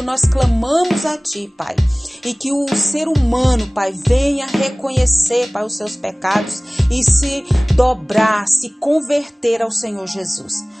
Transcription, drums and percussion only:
0.23 kick medium
0.42 kick medium
0.42 closed hi-hat medium
0.84 closed hi-hat medium
0.91 snare loud
1.33 closed hi-hat medium
1.62 closed hi-hat soft
1.78 kick loud
1.78 closed hi-hat medium
2.23 closed hi-hat medium
2.67 closed hi-hat loud
2.72 snare loud
3.15 kick medium
3.15 closed hi-hat medium
3.44 kick medium
3.59 closed hi-hat medium
4.05 kick medium
4.05 closed hi-hat medium
4.48 closed hi-hat medium
4.54 snare loud
4.97 kick medium
4.97 closed hi-hat medium
5.26 closed hi-hat soft
5.43 closed hi-hat loud
5.87 closed hi-hat medium
6.31 closed hi-hat medium
6.35 snare loud
6.79 kick medium
6.79 closed hi-hat medium
7.06 kick medium
7.06 closed hi-hat soft
7.23 closed hi-hat medium
7.51 kick medium
7.51 snare soft
7.68 kick loud
7.68 closed hi-hat medium
8.11 closed hi-hat medium
8.18 snare loud

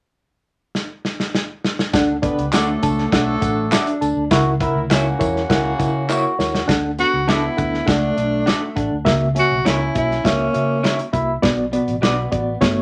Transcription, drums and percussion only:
0.75 snare medium
1.05 snare medium
1.20 snare medium
1.35 snare medium
1.64 snare medium
1.79 snare medium
1.93 kick loud
1.93 snare medium
1.93 closed hi-hat medium
1.93 tambourine medium
2.23 kick medium
2.23 closed hi-hat medium
2.39 closed hi-hat soft
2.53 snare loud
2.53 clap medium
2.53 closed hi-hat medium
2.53 tambourine medium
2.83 kick medium
2.83 closed hi-hat medium
2.83 tambourine medium
2.98 snare soft
3.12 kick medium
3.12 snare loud
3.12 closed hi-hat medium
3.42 kick medium
3.42 closed hi-hat medium
3.42 tambourine soft
3.72 snare loud
3.72 clap loud
3.72 closed hi-hat medium
3.72 tambourine loud
3.87 closed hi-hat medium
4.02 closed hi-hat medium
4.02 tambourine soft
4.31 kick loud
4.31 snare loud
4.31 closed hi-hat medium
4.31 tambourine soft
4.60 kick medium
4.60 closed hi-hat medium
4.91 snare loud
4.91 clap medium
4.91 closed hi-hat medium
4.91 tambourine medium
5.21 kick medium
5.21 closed hi-hat medium
5.21 tambourine medium
5.36 snare soft
5.50 kick medium
5.50 snare loud
5.50 closed hi-hat medium
5.50 tambourine soft
5.80 kick medium
5.80 closed hi-hat medium
5.80 tambourine soft
6.10 clap medium
6.10 tambourine medium
6.40 snare medium
6.40 tambourine soft
6.55 snare medium
6.69 kick medium
6.69 snare loud
6.69 closed hi-hat medium
6.99 closed hi-hat medium
7.29 snare loud
7.29 closed hi-hat medium
7.58 kick medium
7.58 closed hi-hat medium
7.74 snare soft
7.88 kick medium
7.88 snare medium
7.88 closed hi-hat medium
8.18 closed hi-hat medium
8.47 snare loud
8.47 closed hi-hat medium
8.77 kick medium
8.77 closed hi-hat medium
9.06 kick medium
9.06 snare medium
9.06 closed hi-hat medium
9.36 closed hi-hat medium
9.66 snare loud
9.66 closed hi-hat medium
9.95 kick medium
9.95 closed hi-hat medium
10.11 snare soft
10.25 kick medium
10.25 snare loud
10.25 closed hi-hat medium
10.54 closed hi-hat medium
10.84 snare loud
10.84 closed hi-hat medium
10.99 closed hi-hat medium
11.13 kick medium
11.13 closed hi-hat medium
11.43 kick medium
11.43 snare loud
11.43 closed hi-hat medium
11.73 closed hi-hat medium
11.88 closed hi-hat soft
12.03 snare loud
12.03 closed hi-hat medium
12.32 kick medium
12.32 closed hi-hat medium
12.62 kick medium
12.62 snare loud
12.62 closed hi-hat medium

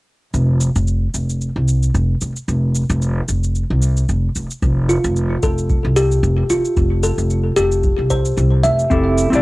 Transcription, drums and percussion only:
0.34 shaker soft
0.61 shaker medium
0.76 shaker soft
0.87 shaker soft
1.14 shaker medium
1.30 shaker soft
1.41 shaker soft
1.68 shaker medium
1.83 shaker soft
1.95 shaker soft
2.21 shaker medium
2.36 shaker soft
2.49 shaker soft
2.75 shaker medium
2.90 shaker soft
3.02 shaker soft
3.28 shaker medium
3.44 shaker soft
3.55 shaker soft
3.82 shaker medium
3.97 shaker soft
4.09 shaker soft
4.36 shaker medium
4.51 shaker soft
4.62 kick loud
4.62 shaker soft
4.90 shaker medium
5.04 shaker soft
5.16 shaker soft
5.43 kick loud
5.43 shaker medium
5.58 shaker soft
5.70 kick loud
5.70 shaker soft
5.97 shaker medium
6.12 shaker soft
6.24 shaker soft
6.50 shaker medium
6.65 shaker soft
6.77 kick loud
6.77 shaker soft
7.03 shaker medium
7.18 shaker soft
7.30 shaker soft
7.57 shaker medium
7.72 shaker soft
7.84 kick loud
7.84 shaker soft
8.11 kick medium
8.11 shaker medium
8.25 shaker soft
8.38 shaker soft
8.64 shaker medium
8.79 shaker soft
8.91 kick loud
8.91 shaker soft
9.18 shaker medium
9.33 shaker soft

